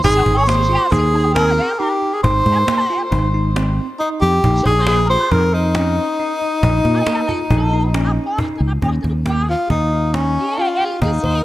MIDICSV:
0, 0, Header, 1, 5, 480
1, 0, Start_track
1, 0, Tempo, 438917
1, 48, Time_signature, 5, 2, 24, 8
1, 12503, End_track
2, 0, Start_track
2, 0, Title_t, "Tenor saxophone"
2, 0, Program_c, 0, 66
2, 46, Note_on_c, 0, 68, 109
2, 407, Note_on_c, 0, 73, 108
2, 423, Note_off_c, 0, 68, 0
2, 528, Note_on_c, 0, 72, 97
2, 544, Note_off_c, 0, 73, 0
2, 1005, Note_on_c, 0, 68, 89
2, 1022, Note_off_c, 0, 72, 0
2, 1463, Note_off_c, 0, 68, 0
2, 1470, Note_on_c, 0, 70, 92
2, 1957, Note_on_c, 0, 67, 83
2, 1973, Note_off_c, 0, 70, 0
2, 2335, Note_on_c, 0, 68, 71
2, 2351, Note_off_c, 0, 67, 0
2, 2436, Note_off_c, 0, 68, 0
2, 2442, Note_on_c, 0, 72, 97
2, 3362, Note_off_c, 0, 72, 0
2, 4368, Note_on_c, 0, 63, 80
2, 4476, Note_off_c, 0, 63, 0
2, 4603, Note_on_c, 0, 67, 99
2, 5052, Note_off_c, 0, 67, 0
2, 5094, Note_on_c, 0, 68, 94
2, 5314, Note_off_c, 0, 68, 0
2, 5334, Note_on_c, 0, 68, 105
2, 5554, Note_off_c, 0, 68, 0
2, 5575, Note_on_c, 0, 72, 114
2, 5810, Note_on_c, 0, 70, 105
2, 5827, Note_off_c, 0, 72, 0
2, 6057, Note_on_c, 0, 63, 84
2, 6074, Note_off_c, 0, 70, 0
2, 9172, Note_off_c, 0, 63, 0
2, 10387, Note_on_c, 0, 65, 91
2, 10601, Note_off_c, 0, 65, 0
2, 10613, Note_on_c, 0, 63, 86
2, 11085, Note_on_c, 0, 61, 78
2, 11101, Note_off_c, 0, 63, 0
2, 11570, Note_on_c, 0, 65, 78
2, 11586, Note_off_c, 0, 61, 0
2, 12037, Note_off_c, 0, 65, 0
2, 12044, Note_on_c, 0, 63, 92
2, 12503, Note_off_c, 0, 63, 0
2, 12503, End_track
3, 0, Start_track
3, 0, Title_t, "Tine electric piano"
3, 0, Program_c, 1, 4
3, 46, Note_on_c, 1, 63, 84
3, 381, Note_off_c, 1, 63, 0
3, 514, Note_on_c, 1, 58, 90
3, 686, Note_off_c, 1, 58, 0
3, 756, Note_on_c, 1, 65, 74
3, 927, Note_off_c, 1, 65, 0
3, 1005, Note_on_c, 1, 63, 73
3, 1173, Note_off_c, 1, 63, 0
3, 1243, Note_on_c, 1, 63, 72
3, 1411, Note_off_c, 1, 63, 0
3, 1483, Note_on_c, 1, 60, 83
3, 1819, Note_off_c, 1, 60, 0
3, 1968, Note_on_c, 1, 63, 77
3, 2302, Note_off_c, 1, 63, 0
3, 2452, Note_on_c, 1, 63, 91
3, 2784, Note_off_c, 1, 63, 0
3, 2923, Note_on_c, 1, 58, 92
3, 3092, Note_off_c, 1, 58, 0
3, 3173, Note_on_c, 1, 65, 72
3, 3338, Note_off_c, 1, 65, 0
3, 3406, Note_on_c, 1, 63, 81
3, 3574, Note_off_c, 1, 63, 0
3, 3654, Note_on_c, 1, 63, 77
3, 3819, Note_off_c, 1, 63, 0
3, 3891, Note_on_c, 1, 60, 80
3, 4224, Note_off_c, 1, 60, 0
3, 4382, Note_on_c, 1, 63, 82
3, 4711, Note_off_c, 1, 63, 0
3, 4861, Note_on_c, 1, 63, 90
3, 5190, Note_off_c, 1, 63, 0
3, 5330, Note_on_c, 1, 58, 83
3, 5496, Note_off_c, 1, 58, 0
3, 5575, Note_on_c, 1, 65, 72
3, 5739, Note_off_c, 1, 65, 0
3, 5821, Note_on_c, 1, 63, 88
3, 5983, Note_off_c, 1, 63, 0
3, 6055, Note_on_c, 1, 63, 77
3, 6219, Note_off_c, 1, 63, 0
3, 6303, Note_on_c, 1, 61, 80
3, 6631, Note_off_c, 1, 61, 0
3, 6779, Note_on_c, 1, 63, 86
3, 7109, Note_off_c, 1, 63, 0
3, 7252, Note_on_c, 1, 63, 90
3, 7584, Note_off_c, 1, 63, 0
3, 7734, Note_on_c, 1, 58, 85
3, 7899, Note_off_c, 1, 58, 0
3, 7972, Note_on_c, 1, 65, 73
3, 8137, Note_off_c, 1, 65, 0
3, 8209, Note_on_c, 1, 63, 83
3, 8375, Note_off_c, 1, 63, 0
3, 8456, Note_on_c, 1, 63, 72
3, 8620, Note_off_c, 1, 63, 0
3, 8690, Note_on_c, 1, 61, 87
3, 9023, Note_off_c, 1, 61, 0
3, 9175, Note_on_c, 1, 63, 78
3, 9506, Note_off_c, 1, 63, 0
3, 9652, Note_on_c, 1, 61, 80
3, 9984, Note_off_c, 1, 61, 0
3, 10147, Note_on_c, 1, 58, 71
3, 10307, Note_off_c, 1, 58, 0
3, 10382, Note_on_c, 1, 65, 67
3, 10544, Note_off_c, 1, 65, 0
3, 10621, Note_on_c, 1, 63, 76
3, 10784, Note_off_c, 1, 63, 0
3, 10860, Note_on_c, 1, 63, 64
3, 11023, Note_off_c, 1, 63, 0
3, 11099, Note_on_c, 1, 61, 81
3, 11430, Note_off_c, 1, 61, 0
3, 11584, Note_on_c, 1, 65, 73
3, 11913, Note_off_c, 1, 65, 0
3, 12050, Note_on_c, 1, 63, 80
3, 12384, Note_off_c, 1, 63, 0
3, 12503, End_track
4, 0, Start_track
4, 0, Title_t, "Fretless electric bass"
4, 0, Program_c, 2, 35
4, 48, Note_on_c, 2, 32, 94
4, 230, Note_off_c, 2, 32, 0
4, 284, Note_on_c, 2, 32, 83
4, 832, Note_off_c, 2, 32, 0
4, 1006, Note_on_c, 2, 39, 88
4, 1736, Note_off_c, 2, 39, 0
4, 2448, Note_on_c, 2, 32, 84
4, 2630, Note_off_c, 2, 32, 0
4, 2689, Note_on_c, 2, 44, 94
4, 2871, Note_off_c, 2, 44, 0
4, 3414, Note_on_c, 2, 32, 99
4, 4140, Note_off_c, 2, 32, 0
4, 4615, Note_on_c, 2, 41, 87
4, 4795, Note_off_c, 2, 41, 0
4, 4854, Note_on_c, 2, 34, 92
4, 5034, Note_off_c, 2, 34, 0
4, 5091, Note_on_c, 2, 34, 93
4, 5636, Note_off_c, 2, 34, 0
4, 5813, Note_on_c, 2, 41, 88
4, 6540, Note_off_c, 2, 41, 0
4, 7251, Note_on_c, 2, 34, 94
4, 7432, Note_off_c, 2, 34, 0
4, 7488, Note_on_c, 2, 46, 92
4, 7670, Note_off_c, 2, 46, 0
4, 8205, Note_on_c, 2, 34, 90
4, 8935, Note_off_c, 2, 34, 0
4, 9410, Note_on_c, 2, 37, 83
4, 9591, Note_off_c, 2, 37, 0
4, 9646, Note_on_c, 2, 39, 80
4, 9829, Note_off_c, 2, 39, 0
4, 9886, Note_on_c, 2, 39, 76
4, 10433, Note_off_c, 2, 39, 0
4, 10608, Note_on_c, 2, 39, 90
4, 11337, Note_off_c, 2, 39, 0
4, 12050, Note_on_c, 2, 39, 96
4, 12232, Note_off_c, 2, 39, 0
4, 12289, Note_on_c, 2, 39, 81
4, 12503, Note_off_c, 2, 39, 0
4, 12503, End_track
5, 0, Start_track
5, 0, Title_t, "Cajon"
5, 48, Note_on_c, 9, 36, 112
5, 158, Note_off_c, 9, 36, 0
5, 287, Note_on_c, 9, 36, 81
5, 396, Note_off_c, 9, 36, 0
5, 532, Note_on_c, 9, 38, 113
5, 642, Note_off_c, 9, 38, 0
5, 776, Note_on_c, 9, 38, 36
5, 885, Note_off_c, 9, 38, 0
5, 1008, Note_on_c, 9, 36, 104
5, 1117, Note_off_c, 9, 36, 0
5, 1255, Note_on_c, 9, 38, 34
5, 1365, Note_off_c, 9, 38, 0
5, 1489, Note_on_c, 9, 38, 115
5, 1598, Note_off_c, 9, 38, 0
5, 1735, Note_on_c, 9, 38, 35
5, 1844, Note_off_c, 9, 38, 0
5, 1966, Note_on_c, 9, 38, 44
5, 2075, Note_off_c, 9, 38, 0
5, 2209, Note_on_c, 9, 38, 31
5, 2319, Note_off_c, 9, 38, 0
5, 2450, Note_on_c, 9, 36, 117
5, 2560, Note_off_c, 9, 36, 0
5, 2691, Note_on_c, 9, 36, 79
5, 2800, Note_off_c, 9, 36, 0
5, 2931, Note_on_c, 9, 38, 112
5, 3041, Note_off_c, 9, 38, 0
5, 3179, Note_on_c, 9, 38, 33
5, 3289, Note_off_c, 9, 38, 0
5, 3413, Note_on_c, 9, 36, 98
5, 3522, Note_off_c, 9, 36, 0
5, 3658, Note_on_c, 9, 38, 34
5, 3767, Note_off_c, 9, 38, 0
5, 3896, Note_on_c, 9, 38, 97
5, 4006, Note_off_c, 9, 38, 0
5, 4131, Note_on_c, 9, 38, 34
5, 4240, Note_off_c, 9, 38, 0
5, 4380, Note_on_c, 9, 38, 42
5, 4490, Note_off_c, 9, 38, 0
5, 4855, Note_on_c, 9, 36, 108
5, 4964, Note_off_c, 9, 36, 0
5, 5092, Note_on_c, 9, 36, 72
5, 5201, Note_off_c, 9, 36, 0
5, 5321, Note_on_c, 9, 38, 114
5, 5431, Note_off_c, 9, 38, 0
5, 5576, Note_on_c, 9, 38, 34
5, 5686, Note_off_c, 9, 38, 0
5, 5812, Note_on_c, 9, 36, 98
5, 5922, Note_off_c, 9, 36, 0
5, 6052, Note_on_c, 9, 38, 34
5, 6162, Note_off_c, 9, 38, 0
5, 6285, Note_on_c, 9, 38, 109
5, 6395, Note_off_c, 9, 38, 0
5, 6533, Note_on_c, 9, 38, 39
5, 6643, Note_off_c, 9, 38, 0
5, 6773, Note_on_c, 9, 38, 43
5, 6882, Note_off_c, 9, 38, 0
5, 7016, Note_on_c, 9, 38, 35
5, 7125, Note_off_c, 9, 38, 0
5, 7251, Note_on_c, 9, 36, 110
5, 7361, Note_off_c, 9, 36, 0
5, 7491, Note_on_c, 9, 36, 73
5, 7600, Note_off_c, 9, 36, 0
5, 7727, Note_on_c, 9, 38, 109
5, 7836, Note_off_c, 9, 38, 0
5, 7970, Note_on_c, 9, 36, 61
5, 7974, Note_on_c, 9, 38, 30
5, 8079, Note_off_c, 9, 36, 0
5, 8083, Note_off_c, 9, 38, 0
5, 8208, Note_on_c, 9, 36, 110
5, 8317, Note_off_c, 9, 36, 0
5, 8448, Note_on_c, 9, 38, 34
5, 8558, Note_off_c, 9, 38, 0
5, 8687, Note_on_c, 9, 38, 106
5, 8797, Note_off_c, 9, 38, 0
5, 8928, Note_on_c, 9, 38, 34
5, 9038, Note_off_c, 9, 38, 0
5, 9169, Note_on_c, 9, 36, 99
5, 9279, Note_off_c, 9, 36, 0
5, 9410, Note_on_c, 9, 38, 33
5, 9519, Note_off_c, 9, 38, 0
5, 9649, Note_on_c, 9, 36, 91
5, 9758, Note_off_c, 9, 36, 0
5, 9889, Note_on_c, 9, 36, 60
5, 9998, Note_off_c, 9, 36, 0
5, 10123, Note_on_c, 9, 38, 94
5, 10233, Note_off_c, 9, 38, 0
5, 10367, Note_on_c, 9, 38, 31
5, 10476, Note_off_c, 9, 38, 0
5, 10608, Note_on_c, 9, 36, 91
5, 10718, Note_off_c, 9, 36, 0
5, 10852, Note_on_c, 9, 38, 31
5, 10961, Note_off_c, 9, 38, 0
5, 11090, Note_on_c, 9, 38, 93
5, 11200, Note_off_c, 9, 38, 0
5, 11328, Note_on_c, 9, 38, 34
5, 11437, Note_off_c, 9, 38, 0
5, 11571, Note_on_c, 9, 38, 32
5, 11680, Note_off_c, 9, 38, 0
5, 11809, Note_on_c, 9, 38, 31
5, 11918, Note_off_c, 9, 38, 0
5, 12048, Note_on_c, 9, 36, 109
5, 12158, Note_off_c, 9, 36, 0
5, 12289, Note_on_c, 9, 36, 72
5, 12398, Note_off_c, 9, 36, 0
5, 12503, End_track
0, 0, End_of_file